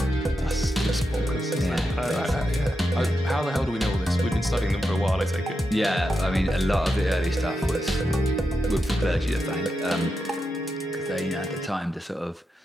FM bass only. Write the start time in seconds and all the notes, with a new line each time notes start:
0.00 C2
0.25 D#1
0.38 D#1
0.76 A#1
1.78 A#1
2.29 A#1
2.41 A#1
2.79 F2
3.56 D#2
3.81 A#1
4.07 F2
4.32 A#1
4.45 A#1
4.83 F2
6.10 G#1
6.35 F1
6.48 F1
6.86 C2
7.62 A1
7.88 F1
8.13 C2
8.39 D#1
8.51 D#1
8.90 A#1